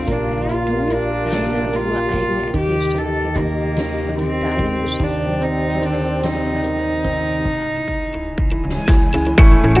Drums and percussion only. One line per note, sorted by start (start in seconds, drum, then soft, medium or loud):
0.07 kick medium
0.07 closed hi-hat medium
0.49 closed hi-hat soft
0.90 closed hi-hat medium
1.31 snare loud
1.31 closed hi-hat medium
1.73 closed hi-hat soft
2.14 kick medium
2.14 closed hi-hat medium
2.54 kick medium
2.54 closed hi-hat medium
2.96 closed hi-hat soft
3.36 kick medium
3.36 closed hi-hat medium
3.76 snare loud
3.76 closed hi-hat medium
4.18 closed hi-hat soft
4.59 kick medium
4.59 closed hi-hat medium
4.99 kick medium
4.99 closed hi-hat medium
5.41 closed hi-hat soft
5.82 closed hi-hat medium
6.23 snare loud
6.23 closed hi-hat medium
6.64 closed hi-hat soft
7.04 kick medium
7.04 closed hi-hat medium
7.45 kick medium
7.45 crash medium
8.69 snare medium
8.89 snare soft